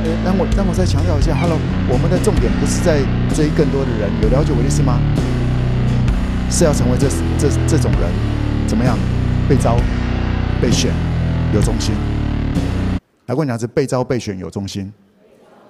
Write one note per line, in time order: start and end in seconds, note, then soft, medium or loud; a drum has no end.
0.00 0.72 A1 medium
0.00 0.74 A2 medium
0.00 0.75 E3 loud
0.00 0.75 A3 loud
0.00 1.42 A5 loud
0.05 ride medium
0.52 kick loud
0.52 ride loud
0.76 1.19 B0 medium
0.76 1.13 B1 medium
0.76 1.13 F#2 medium
0.98 ride medium
1.22 1.65 F1 loud
1.22 1.67 F2 medium
1.22 1.67 C3 medium
1.22 1.67 F3 loud
1.22 kick loud
1.44 snare loud
1.44 ride medium
1.68 1.90 B0 medium
1.68 1.90 B1 loud
1.68 1.90 F#2 medium
1.91 2.14 F#1 loud
1.91 2.13 F#2 loud
1.91 2.14 C#3 loud
1.91 snare medium
2.14 2.37 B0 loud
2.14 2.36 B1 medium
2.14 2.37 F#2 loud
2.14 snare medium
2.37 3.26 B0 medium
2.37 3.29 B1 medium
2.37 3.29 F#2 loud
2.37 3.30 B2 loud
2.37 kick loud
2.37 crash loud
3.30 4.19 E1 medium
3.30 4.22 E2 medium
3.30 4.22 B2 medium
3.30 4.22 E3 loud
3.30 snare loud
3.30 open hi-hat medium
4.23 5.12 D1 loud
4.23 5.15 D2 medium
4.23 5.15 A2 loud
4.23 5.15 D3 loud
4.23 kick loud
4.23 open hi-hat medium
5.16 6.05 B0 loud
5.16 6.07 B1 medium
5.16 6.07 F#2 loud
5.16 6.08 B2 loud
5.16 snare loud
5.16 open hi-hat medium
5.86 snare soft
6.08 6.97 B0 loud
6.08 6.99 B1 medium
6.08 7.00 F#2 loud
6.08 7.00 B2 loud
6.08 kick loud
6.08 open hi-hat medium
7.00 7.90 E1 loud
7.00 7.92 E2 loud
7.00 7.92 B2 loud
7.00 7.92 E3 loud
7.00 snare loud
7.00 open hi-hat medium
7.93 8.82 D1 loud
7.93 8.84 D2 loud
7.93 8.85 A2 medium
7.93 8.85 D3 loud
7.93 kick loud
7.93 open hi-hat medium
8.85 9.75 B0 loud
8.85 9.76 B1 loud
8.85 9.77 F#2 loud
8.85 9.78 B2 loud
8.85 snare loud
8.85 open hi-hat medium
9.58 snare soft
9.77 10.67 B0 medium
9.77 10.69 B1 medium
9.77 10.69 F#2 medium
9.77 10.70 B2 loud
9.77 kick medium
9.77 crash medium
10.70 11.59 E1 medium
10.70 11.61 E2 loud
10.70 11.63 B2 loud
10.70 11.63 E3 loud
10.70 snare loud
10.70 open hi-hat medium
11.62 12.52 D1 loud
11.62 12.54 D2 loud
11.62 12.54 A2 medium
11.62 12.54 D3 loud
11.62 kick loud
11.62 open hi-hat medium
12.55 12.99 B0 loud
12.55 12.99 B1 loud
12.55 12.99 F#2 loud
12.55 12.99 B2 loud
12.55 snare loud
12.55 open hi-hat medium